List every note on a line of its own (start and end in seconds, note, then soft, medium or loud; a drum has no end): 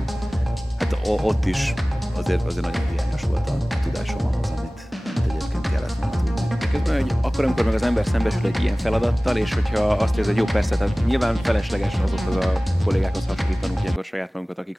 0.08 0.29 A#1 medium
0.08 0.16 G#3 medium
0.08 open hi-hat loud
0.08 cowbell medium
0.08 shaker medium
0.22 0.28 G#3 medium
0.22 closed hi-hat soft
0.22 shaker soft
0.32 0.44 A#2 medium
0.32 kick loud
0.32 closed hi-hat medium
0.32 shaker soft
0.46 0.55 A#2 medium
0.46 closed hi-hat soft
0.46 cowbell medium
0.46 shaker soft
0.57 0.77 A#1 medium
0.57 open hi-hat loud
0.57 shaker medium
0.70 closed hi-hat soft
0.70 shaker soft
0.81 0.92 A#3 medium
0.81 kick loud
0.81 clap loud
0.81 closed hi-hat medium
0.81 cowbell medium
0.81 shaker soft
0.95 shaker soft
1.05 1.26 A#1 loud
1.05 open hi-hat loud
1.05 shaker medium
1.19 1.22 D#3 medium
1.19 closed hi-hat medium
1.19 cowbell medium
1.19 shaker soft
1.29 1.37 A#2 medium
1.29 kick loud
1.29 closed hi-hat medium
1.29 shaker soft
1.43 1.49 G#2 loud
1.43 shaker soft
1.53 1.74 A#1 medium
1.53 1.65 C#3 medium
1.53 open hi-hat loud
1.53 cowbell medium
1.53 shaker medium
1.67 1.73 A#2 medium
1.67 closed hi-hat medium
1.67 shaker soft
1.78 kick loud
1.78 clap loud
1.78 closed hi-hat medium
1.78 shaker soft
1.91 2.00 A#1 medium
1.91 1.97 C3 medium
1.91 closed hi-hat soft
1.91 cowbell medium
1.91 shaker soft
2.02 2.22 A#1 medium
2.02 2.09 G#3 medium
2.02 open hi-hat loud
2.02 shaker medium
2.16 2.21 G#3 medium
2.16 closed hi-hat medium
2.16 shaker soft
2.26 2.37 A#2 medium
2.26 kick loud
2.26 closed hi-hat medium
2.26 cowbell medium
2.26 shaker soft
2.40 2.48 A#2 medium
2.40 closed hi-hat soft
2.40 shaker soft
2.50 2.71 A#1 medium
2.50 open hi-hat loud
2.50 shaker medium
2.64 cross-stick medium
2.64 closed hi-hat medium
2.64 cowbell medium
2.64 shaker soft
2.74 2.86 A#3 medium
2.74 kick loud
2.74 clap loud
2.74 closed hi-hat medium
2.74 shaker soft
2.88 kick medium
2.88 shaker soft
2.99 3.19 A#1 loud
2.99 cross-stick medium
2.99 open hi-hat loud
2.99 cowbell medium
2.99 shaker medium
3.12 3.16 D#3 medium
3.12 closed hi-hat medium
3.12 shaker soft
3.23 3.30 A#2 medium
3.23 kick loud
3.23 closed hi-hat medium
3.23 shaker soft
3.36 3.42 G#2 loud
3.36 closed hi-hat soft
3.36 cowbell medium
3.36 shaker soft
3.47 3.67 A#1 medium
3.47 3.58 C#3 medium
3.47 cross-stick medium
3.47 open hi-hat loud
3.47 shaker medium
3.61 3.67 A#2 medium
3.61 closed hi-hat medium
3.61 shaker soft
3.71 kick loud
3.71 clap loud
3.71 closed hi-hat medium
3.71 cowbell medium
3.71 shaker soft
3.85 3.94 A#1 loud
3.85 3.91 C3 medium
3.85 closed hi-hat soft
3.85 shaker soft
3.95 4.16 A#1 medium
3.95 4.03 G#3 medium
3.95 open hi-hat loud
3.95 shaker medium
4.09 4.15 G#3 medium
4.09 closed hi-hat medium
4.09 cowbell medium
4.09 shaker soft
4.20 4.31 A#2 medium
4.20 kick loud
4.20 closed hi-hat medium
4.20 shaker soft
4.33 4.42 A#2 medium
4.33 cross-stick medium
4.33 closed hi-hat soft
4.33 shaker soft
4.44 4.64 A#1 medium
4.44 4.48 G#2 medium
4.44 cross-stick medium
4.44 open hi-hat loud
4.44 cowbell medium
4.44 shaker medium
4.57 4.63 A#3 medium
4.57 closed hi-hat medium
4.57 shaker soft
4.92 snare medium
5.06 snare medium
5.16 5.28 A#2 loud
5.16 kick loud
5.16 closed hi-hat medium
5.16 shaker soft
5.30 closed hi-hat medium
5.30 cowbell medium
5.30 shaker soft
5.41 5.61 A#1 medium
5.41 5.45 C#4 medium
5.41 open hi-hat loud
5.41 shaker medium
5.54 5.60 F3 medium
5.54 shaker soft
5.65 kick loud
5.65 clap loud
5.65 closed hi-hat medium
5.65 cowbell medium
5.65 shaker soft
5.78 5.87 A#1 medium
5.78 closed hi-hat soft
5.78 shaker soft
5.89 6.09 A#1 medium
5.89 5.93 A#3 medium
5.89 open hi-hat loud
5.89 shaker medium
6.02 6.08 G#2 medium
6.02 cowbell medium
6.02 shaker soft
6.13 6.24 F3 loud
6.13 kick loud
6.13 closed hi-hat medium
6.13 shaker soft
6.27 6.39 A#3 medium
6.27 closed hi-hat medium
6.27 shaker soft
6.37 6.58 A#2 medium
6.37 6.45 F3 medium
6.37 open hi-hat loud
6.37 cowbell medium
6.37 shaker medium
6.51 6.54 A#3 loud
6.51 cross-stick medium
6.51 shaker soft
6.62 kick loud
6.62 clap loud
6.62 closed hi-hat medium
6.62 shaker soft
6.75 kick medium
6.75 closed hi-hat medium
6.75 mid tom medium
6.75 cowbell medium
6.75 shaker soft
6.86 7.06 A#1 medium
6.86 cross-stick medium
6.86 open hi-hat loud
6.86 shaker medium
6.99 7.05 G#2 medium
6.99 mid tom medium
6.99 shaker soft
7.10 7.21 A#2 loud
7.10 kick loud
7.10 closed hi-hat medium
7.10 cowbell medium
7.10 shaker soft
7.23 closed hi-hat medium
7.23 shaker soft
7.34 7.55 A#1 medium
7.34 7.39 C#4 medium
7.34 open hi-hat loud
7.34 shaker medium
7.48 7.54 F3 medium
7.48 mid tom medium
7.48 cowbell medium
7.48 shaker soft
7.58 kick loud
7.58 clap loud
7.58 closed hi-hat medium
7.58 shaker soft
7.72 7.81 A#1 loud
7.72 closed hi-hat soft
7.72 shaker soft
7.82 8.03 A#1 medium
7.82 7.87 A#3 medium
7.82 open hi-hat loud
7.82 cowbell medium
7.82 shaker medium
7.96 8.02 G#2 medium
7.96 shaker soft
8.06 8.18 F3 loud
8.06 kick loud
8.06 closed hi-hat medium
8.06 shaker soft
8.20 8.32 A#3 medium
8.20 closed hi-hat medium
8.20 cowbell medium
8.20 shaker soft
8.31 8.51 A#2 loud
8.31 8.38 F3 medium
8.31 open hi-hat loud
8.31 shaker medium
8.44 8.48 A#3 loud
8.44 mid tom medium
8.44 shaker soft
8.55 kick loud
8.55 clap loud
8.55 closed hi-hat medium
8.55 cowbell medium
8.55 shaker soft
8.69 closed hi-hat medium
8.69 shaker soft
8.79 9.00 A#1 medium
8.79 open hi-hat loud
8.79 mid tom loud
8.79 shaker medium
8.93 8.99 G#2 medium
8.93 cowbell medium
8.93 shaker soft
9.03 9.15 A#2 loud
9.03 kick loud
9.03 closed hi-hat medium
9.03 shaker soft
9.17 closed hi-hat medium
9.17 shaker soft
9.28 9.48 A#1 medium
9.28 9.32 C#4 medium
9.28 open hi-hat loud
9.28 cowbell medium
9.28 shaker medium
9.41 9.47 F3 medium
9.41 shaker soft
9.52 kick loud
9.52 clap loud
9.52 closed hi-hat medium
9.52 shaker soft
9.65 9.74 A#1 loud
9.65 closed hi-hat soft
9.65 cowbell medium
9.65 shaker soft
9.76 9.96 A#1 medium
9.76 9.81 A#3 medium
9.76 open hi-hat loud
9.76 shaker medium
9.90 9.96 G#2 medium
9.90 shaker soft
10.00 10.12 F3 loud
10.00 kick loud
10.00 closed hi-hat medium
10.00 cowbell medium
10.00 shaker soft
10.14 10.26 A#3 medium
10.14 closed hi-hat medium
10.14 shaker soft
10.24 10.45 A#2 medium
10.24 10.32 F3 medium
10.24 open hi-hat loud
10.24 shaker medium
10.38 10.42 A#3 loud
10.38 cross-stick medium
10.38 cowbell medium
10.38 shaker soft
10.49 kick loud
10.49 clap loud
10.49 closed hi-hat medium
10.49 shaker soft
10.62 kick medium
10.62 closed hi-hat medium
10.62 mid tom medium
10.62 shaker soft
10.73 10.93 A#1 medium
10.73 cross-stick medium
10.73 open hi-hat loud
10.73 cowbell medium
10.73 shaker medium
10.86 10.92 G#2 medium
10.86 mid tom medium
10.86 shaker soft
10.97 11.08 A#2 medium
10.97 kick loud
10.97 closed hi-hat medium
10.97 shaker soft
11.11 closed hi-hat soft
11.11 cowbell medium
11.11 shaker soft
11.21 11.42 A#1 medium
11.21 11.26 C#4 medium
11.21 open hi-hat loud
11.21 shaker medium
11.35 11.41 F3 medium
11.35 mid tom medium
11.35 shaker soft
11.46 kick loud
11.46 clap loud
11.46 closed hi-hat medium
11.46 cowbell medium
11.46 shaker soft
11.59 11.68 A#1 medium
11.59 closed hi-hat soft
11.59 shaker soft
11.70 11.90 A#1 medium
11.70 11.74 A#3 medium
11.70 open hi-hat loud
11.70 shaker medium
11.83 11.89 G#2 medium
11.83 cowbell medium
11.83 shaker soft
11.94 12.05 F3 loud
11.94 kick loud
11.94 closed hi-hat medium
11.94 shaker soft
12.08 12.20 A#3 medium
12.08 cross-stick medium
12.08 closed hi-hat soft
12.08 shaker soft
12.18 12.38 A#1 medium
12.18 12.26 F3 medium
12.18 open hi-hat loud
12.18 cowbell medium
12.18 shaker medium
12.32 12.35 A#3 loud
12.32 mid tom medium
12.32 shaker soft
12.42 kick loud
12.42 clap loud
12.42 closed hi-hat medium
12.42 shaker soft
12.56 closed hi-hat medium
12.56 cowbell medium
12.56 shaker soft
12.66 12.87 F2 medium
12.66 open hi-hat loud
12.66 mid tom loud
12.66 shaker medium
12.80 12.86 G#2 medium
12.80 shaker soft
12.91 13.02 A#2 medium
12.91 kick loud
12.91 closed hi-hat medium
12.91 shaker soft
13.04 closed hi-hat medium
13.04 cowbell medium
13.04 shaker soft
13.15 13.35 A#1 medium
13.15 13.19 C#4 medium
13.15 open hi-hat loud
13.15 shaker medium
13.29 13.34 F3 medium
13.29 shaker soft
13.39 kick loud
13.39 clap loud
13.39 closed hi-hat medium
13.39 cowbell medium
13.39 shaker soft
13.53 13.61 A#1 loud
13.53 closed hi-hat soft
13.53 shaker soft
13.63 13.84 A#1 medium
13.63 13.68 A#3 medium
13.63 open hi-hat loud
13.63 shaker medium
13.77 13.83 G#2 medium
13.77 cowbell medium
13.77 shaker soft
13.87 13.96 F3 loud
13.87 kick loud
13.87 closed hi-hat medium
13.87 shaker soft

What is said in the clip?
hát ott is azért, azért nagyon hiányos volt a, a tudásom ahhoz, amit, amit egyébként kellett volna tudni. De közben, hogy akkor, amikor meg az ember szembesül egy ilyen feladattal, és hogyha azt érzi, hogy jó, persze, tehát nyilván felesleges azokhoz a kollégákhoz hasonlítanunk ilyenkor saját magunkat, akik